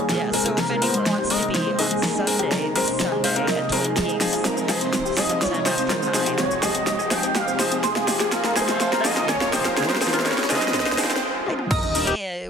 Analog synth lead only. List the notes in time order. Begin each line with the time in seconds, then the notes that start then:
Already playing: G#4
0.58 A#4
0.82 C5
1.30 D#5
1.55 C5
1.79 G#4
2.51 A#4
2.76 C5
3.24 F5
3.48 D#5
3.72 G#4
4.45 A#4
4.69 C5
5.17 D#5
5.42 C#5
5.66 C5
6.38 C#5
6.63 D#5
7.11 G5
7.35 F5
7.59 G#4
8.07 G4
8.32 A#4
8.56 C5
9.05 D#5
9.29 C#5
9.53 C5
10.26 C#5
10.50 D#5
10.98 G5
11.71 D#5